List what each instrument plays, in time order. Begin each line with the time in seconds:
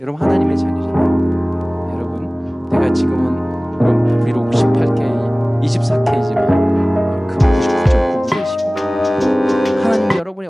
0.21 upright piano F2 G#3 C4
0.25 upright piano D#4 G4
0.94 upright piano F2 G#3 C4
0.99 upright piano D#4 F4
2.72 upright piano F2 G#3 C4
2.76 upright piano D#4 F4
3.80 upright piano A#2 G#3 C4
3.85 upright piano D#4 F4
4.54 upright piano A#2 G#3 C4
4.58 upright piano D#4 G4
5.90 upright piano G4 D#5
6.06 upright piano G#4 F5 G#5
6.36 upright piano G4 D#5 F5
6.48 upright piano F#2 A3 C#4 E5
6.53 upright piano E4 G#4
6.96 upright piano D#5
7.38 baritone saxophone F2, upright piano G#3 C4 D#4, soft synth lead G#4, kick, shaker
7.44 upright piano G5
7.69 shaker
7.86 soft synth lead C5, kick, closed hi-hat, shaker
8.28 soft synth lead D#5, cross-stick, shaker
8.58 shaker
8.76 baritone saxophone G2, soft synth lead D#5, closed hi-hat, shaker
9.05 shaker
9.18 upright piano G3 C4 D#4, soft synth lead C5, shaker
9.24 upright piano G4 G#4
9.49 shaker
9.65 closed hi-hat, shaker
9.93 shaker
10.10 cross-stick, shaker